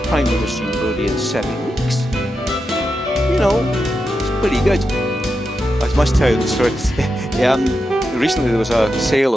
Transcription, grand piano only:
1.09 1.42 E3 medium
1.09 1.42 B3 medium
1.09 1.43 C4 soft
1.09 1.43 D4 soft
1.09 1.43 G#4 medium
1.43 2.39 E3 medium
1.43 2.39 A3 medium
1.43 2.39 B3 medium
1.43 2.39 E4 medium
1.43 2.39 G4 medium
3.38 3.83 D3 medium
3.38 3.83 F#3 soft
3.38 3.83 C4 soft
3.38 3.83 E4 medium
3.38 3.83 B4 medium
4.54 5.06 D3 medium
4.54 5.06 G3 medium
4.54 5.06 A3 medium
4.54 5.06 B3 medium
4.54 5.06 F#4 medium
6.16 6.60 D3 medium
6.16 6.60 F#3 medium
6.16 6.61 A3 medium
6.16 6.61 C4 medium
6.16 6.60 F#4 medium
6.99 7.94 D3 medium
6.99 7.94 G3 medium
6.99 7.94 A3 medium
6.99 7.94 B3 medium
6.99 7.94 F#4 medium
8.92 9.19 D#3 medium
8.92 9.19 A3 medium
8.92 9.19 B3 medium
8.92 9.19 C4 medium
8.92 9.19 F#4 medium

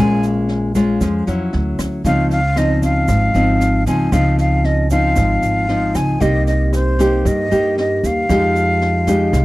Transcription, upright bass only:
0.00 0.97 A#1 loud
1.01 1.25 F2 medium
1.27 1.52 F2 medium
1.54 1.78 D2 medium
1.79 2.03 D2 medium
2.05 3.05 C#2 medium
3.08 3.33 G#1 medium
3.35 3.83 G#1 medium
3.86 4.11 C#2 medium
4.12 5.13 C#2 loud
5.16 5.41 G#1 medium
5.43 5.92 G#1 medium
5.95 6.19 C#2 medium
6.21 7.21 C2 loud
7.26 7.50 G2 medium
7.52 8.00 G2 medium
8.04 8.28 D#2 medium
8.29 9.29 F2 loud
9.33 9.45 C2 loud

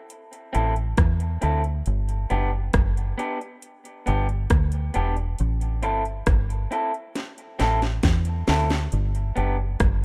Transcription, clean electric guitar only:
0.53 0.73 C4 medium
0.53 0.74 E4 medium
0.53 0.74 A4 medium
1.41 1.61 C4 medium
1.41 1.62 E4 medium
1.41 1.62 A4 medium
2.30 2.50 B3 medium
2.30 2.50 D4 medium
2.30 2.51 G4 loud
3.18 3.38 B3 medium
3.18 3.38 D4 medium
3.18 3.39 G4 medium
4.06 4.26 B3 medium
4.06 4.27 D4 medium
4.06 4.27 G4 loud
4.94 5.14 B3 medium
4.94 5.15 D4 medium
4.94 5.15 G4 medium
5.82 6.03 C4 medium
5.82 6.03 E4 medium
5.82 6.03 A4 medium
6.71 6.91 C4 medium
6.71 6.91 E4 medium
6.71 6.92 A4 medium
7.59 7.79 C4 medium
7.59 7.80 E4 medium
7.59 7.80 A4 loud
8.48 8.68 C4 medium
8.48 8.68 E4 medium
8.48 8.69 A4 loud
9.36 9.56 B3 medium
9.36 9.56 D4 medium
9.36 9.57 G4 medium

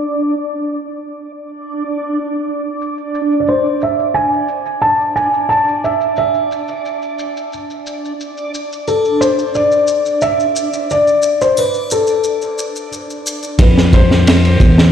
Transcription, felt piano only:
3.40 3.47 D5 medium
3.48 3.83 C5 medium
3.83 4.17 E5 medium
4.14 4.84 G#5 medium
4.82 5.14 A5 medium
5.16 5.51 G#5 medium
5.49 5.84 A5 medium
5.84 6.17 E5 medium
6.18 7.49 E5 medium
8.88 9.22 A4 medium
9.21 9.56 C5 medium
9.55 10.24 D5 medium
10.22 10.92 E5 medium
10.91 11.38 D5 medium
11.41 11.58 C5 medium
11.58 11.92 B4 medium
11.92 12.89 A4 medium
13.62 13.95 B4 medium
13.94 14.92 C5 loud

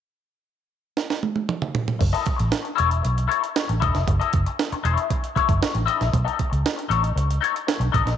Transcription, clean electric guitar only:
1.99 muted clean electric guitar stroke soft
2.13 2.23 E4 medium
2.13 2.24 A4 medium
2.13 2.25 D#5 medium
2.24 muted clean electric guitar stroke soft
2.36 muted clean electric guitar stroke soft
2.63 muted clean electric guitar stroke soft
2.76 2.96 E4 medium
2.76 2.89 A4 medium
2.76 2.88 C#5 medium
2.89 muted clean electric guitar stroke soft
3.02 muted clean electric guitar stroke soft
3.28 3.44 E4 medium
3.28 3.41 A4 medium
3.28 3.41 C#5 medium
3.42 muted clean electric guitar stroke soft
3.68 muted clean electric guitar stroke soft
3.80 4.00 E4 medium
3.80 3.95 A4 medium
3.80 3.94 D#5 medium
3.95 muted clean electric guitar stroke soft
4.07 muted clean electric guitar stroke soft
4.20 4.32 E4 medium
4.20 4.32 A4 medium
4.20 4.34 D#5 medium
4.33 muted clean electric guitar stroke soft
4.46 muted clean electric guitar stroke soft
4.73 muted clean electric guitar stroke soft
4.84 5.04 E4 medium
4.84 4.98 A4 medium
4.84 4.97 C#5 medium
4.98 muted clean electric guitar stroke soft
5.10 muted clean electric guitar stroke soft
5.36 5.51 E4 medium
5.36 5.49 A4 medium
5.36 5.48 C#5 medium
5.49 muted clean electric guitar stroke soft
5.61 muted clean electric guitar stroke soft
5.74 muted clean electric guitar stroke soft
5.86 6.06 E4 medium
5.86 6.00 A4 medium
5.86 5.99 D#5 medium
5.99 muted clean electric guitar stroke soft
6.12 muted clean electric guitar stroke soft
6.25 6.37 D#4 medium
6.25 6.37 A4 medium
6.25 6.38 D#5 medium
6.38 muted clean electric guitar stroke soft
6.50 muted clean electric guitar stroke soft
6.76 muted clean electric guitar stroke soft
6.89 7.09 D#4 medium
6.89 7.02 A4 medium
6.89 7.02 C#5 medium
7.03 muted clean electric guitar stroke medium
7.15 muted clean electric guitar stroke soft
7.41 7.56 D#4 medium
7.41 7.54 A4 medium
7.41 7.53 C#5 medium
7.54 muted clean electric guitar stroke soft
7.67 muted clean electric guitar stroke soft
7.79 muted clean electric guitar stroke soft
7.92 8.12 D#4 medium
7.92 8.06 A4 medium
7.92 8.05 D#5 medium
8.05 muted clean electric guitar stroke soft

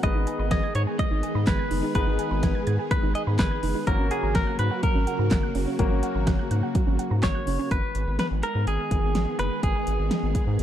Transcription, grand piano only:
0.03 1.91 B3 medium
0.03 1.91 D#4 medium
0.03 1.91 G#4 medium
0.03 1.91 B4 medium
1.95 3.83 B3 medium
1.95 3.83 D#4 medium
1.95 3.83 G#4 medium
1.95 3.83 B4 medium
3.87 5.75 A#3 medium
3.87 5.75 C#4 medium
3.87 5.75 F#4 medium
3.87 5.75 A#4 medium
5.79 7.67 A#3 medium
5.79 7.67 C#4 medium
5.79 7.67 F#4 medium
5.79 7.67 A#4 medium

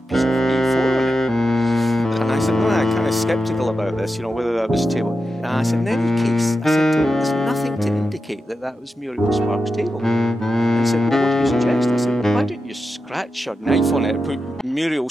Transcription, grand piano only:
0.00 0.11 F3 soft
0.00 0.12 A3 soft
0.00 0.13 B3 soft
0.10 2.38 C2 soft
0.10 2.38 C3 soft
0.10 2.39 F#3 soft
0.10 2.39 D#4 soft
0.10 2.39 A#4 soft
2.38 4.69 F2 soft
2.38 4.68 F3 soft
2.38 4.70 A3 soft
2.38 4.69 C4 soft
2.38 4.69 D#4 soft
3.54 4.27 C5 soft
3.92 4.52 A4 soft
4.31 4.91 F4 soft
4.69 9.20 A#2 soft
4.69 9.21 F3 soft
4.69 6.95 G#3 soft
4.69 9.21 C4 soft
4.69 6.96 C#4 soft
4.69 6.97 D#4 soft
6.97 9.19 G#3 soft
6.97 9.21 A#3 soft
6.97 9.21 C#4 soft
6.97 9.22 D#4 soft
6.97 9.22 F4 soft
9.18 11.42 G#2 medium
9.18 11.41 G#3 soft
9.23 11.45 A#3 soft
9.23 11.46 D#4 soft
9.28 11.48 F#4 medium
11.40 13.65 C#3 soft
11.40 13.67 G#3 soft
11.45 13.68 B3 soft
11.45 13.69 D#4 soft
11.50 13.70 F4 soft
13.66 14.61 F#2 medium
13.66 14.61 C#3 medium
13.66 14.61 G#3 medium
13.66 14.61 A#3 soft
13.70 14.61 D#4 soft
13.70 14.61 F4 medium

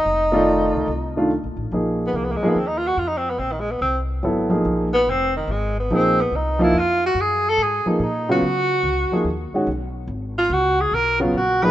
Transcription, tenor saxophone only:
0.00 1.33 D#4 medium
2.07 2.18 B3 medium
2.16 2.26 A#3 medium
2.25 2.33 B3 medium
2.32 2.38 A#3 medium
2.36 2.51 G#3 medium
2.49 2.60 B3 medium
2.58 2.69 C4 medium
2.67 2.79 D#4 medium
2.78 2.89 F4 medium
2.87 3.00 F#4 medium
2.98 3.09 F4 medium
3.08 3.19 D#4 medium
3.17 3.31 C4 medium
3.30 3.41 B3 medium
3.39 3.53 C4 medium
3.52 3.62 D#3 medium
3.60 3.73 G#3 medium
3.71 3.80 B3 medium
3.82 3.99 C4 medium
4.94 5.11 B3 loud
5.10 5.36 C4 loud
5.37 5.53 D#3 medium
5.52 5.78 G#3 medium
5.80 5.96 B3 medium
5.94 6.22 C4 loud
6.21 6.38 B3 medium
6.36 6.65 D#4 medium
6.63 6.80 E4 loud
6.79 7.05 F4 medium
7.06 7.22 F#4 medium
7.21 7.51 G#4 medium
7.49 7.65 A4 loud
7.63 7.89 G#4 medium
7.90 8.05 B3 soft
8.03 8.30 D#4 medium
8.31 9.23 F#4 loud
10.38 10.54 F4 loud
10.53 10.82 F#4 medium
10.81 10.96 G#4 loud
10.95 11.21 A#4 loud
11.21 11.37 C#4 medium
11.37 11.65 F#4 medium
11.63 11.70 B4 loud

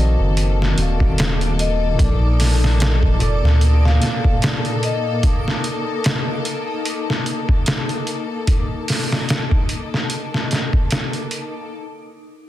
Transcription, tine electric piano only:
0.00 0.73 D#3 medium
0.00 0.76 C4 medium
0.00 2.00 D#4 medium
0.00 0.79 F#4 medium
0.00 2.01 D#5 loud
0.73 1.92 D#3 medium
0.73 1.94 C4 medium
0.79 1.95 F#4 medium
0.79 1.97 F5 medium
1.94 3.14 A#2 medium
1.94 3.15 A#3 medium
2.00 3.17 A4 medium
2.00 3.19 D5 medium
3.19 3.31 A#2 medium
3.19 3.32 A#3 medium
3.19 3.33 A4 medium
3.23 3.33 D5 loud
3.98 5.17 A#2 medium
3.98 5.18 A#3 medium
4.04 5.20 A4 medium
4.04 5.21 F5 medium

